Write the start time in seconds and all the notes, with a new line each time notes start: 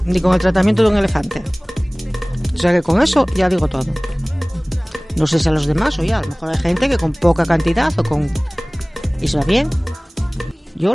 Already playing: A1
0.10 shaker
0.17 closed hi-hat, shaker
0.32 cross-stick, closed hi-hat, shaker
0.40 cross-stick, shaker
0.55 shaker
0.63 A2, closed hi-hat, shaker
0.78 cross-stick, closed hi-hat, shaker
0.85 C2, shaker
1.01 A1, shaker
1.08 kick, closed hi-hat, shaker
1.23 closed hi-hat, shaker
1.31 cross-stick, shaker
1.46 kick, closed hi-hat, shaker
1.54 closed hi-hat, shaker
1.69 cross-stick, closed hi-hat, shaker
1.76 E1, kick, shaker
1.92 shaker
1.99 closed hi-hat, shaker
2.14 cross-stick, closed hi-hat, shaker
2.22 cross-stick, shaker
2.37 shaker
2.45 E2, kick, closed hi-hat, shaker
2.60 cross-stick, closed hi-hat, shaker
2.67 shaker
2.82 shaker
2.90 B1, kick, closed hi-hat, shaker
3.05 closed hi-hat, shaker
3.13 cross-stick, shaker
3.28 kick, cross-stick, closed hi-hat, shaker
3.35 B1, cross-stick, closed hi-hat, shaker
3.51 closed hi-hat, shaker
3.58 F1, kick, shaker
3.73 shaker
3.81 closed hi-hat, shaker
3.96 cross-stick, closed hi-hat, shaker
4.04 cross-stick, shaker
4.19 shaker
4.26 F2, closed hi-hat, shaker
4.42 cross-stick, closed hi-hat, shaker
4.49 A1, shaker
4.64 F1, shaker
4.72 kick, closed hi-hat, shaker
4.87 closed hi-hat, shaker
4.95 cross-stick, shaker
5.10 kick, closed hi-hat, shaker
5.17 closed hi-hat, shaker
5.32 cross-stick, closed hi-hat, shaker
5.40 G1, kick, shaker
5.55 shaker
5.63 closed hi-hat, shaker
5.78 cross-stick, closed hi-hat, shaker
5.86 cross-stick, shaker
6.01 shaker
6.08 G2, kick, closed hi-hat, shaker
6.23 cross-stick, closed hi-hat, shaker
6.31 shaker
6.46 shaker
6.54 G1, kick, closed hi-hat, shaker
6.69 G1, closed hi-hat, shaker
6.76 cross-stick, shaker
6.91 D2, kick, cross-stick, closed hi-hat, shaker
6.99 F1, cross-stick, closed hi-hat, shaker
7.14 closed hi-hat, shaker
7.22 A1, kick, shaker
7.37 shaker
7.45 closed hi-hat, shaker
7.60 cross-stick, closed hi-hat, shaker
7.67 cross-stick, shaker
7.82 shaker
7.90 A2, closed hi-hat, shaker
8.05 cross-stick, closed hi-hat, shaker
8.13 C2, shaker
8.28 A1, shaker
8.35 kick, closed hi-hat, shaker
8.51 closed hi-hat, shaker
8.58 cross-stick, shaker
8.73 kick, closed hi-hat, shaker
8.81 closed hi-hat, shaker
8.96 cross-stick, closed hi-hat, shaker
9.04 E1, kick, shaker
9.19 shaker
9.26 closed hi-hat, shaker
9.41 cross-stick, closed hi-hat, shaker
9.49 cross-stick, shaker
9.64 shaker
9.72 E2, kick, closed hi-hat, shaker
9.87 cross-stick, closed hi-hat, shaker
9.95 shaker
10.10 shaker
10.17 E1, kick, closed hi-hat, shaker
10.32 E1, closed hi-hat, shaker
10.40 cross-stick, shaker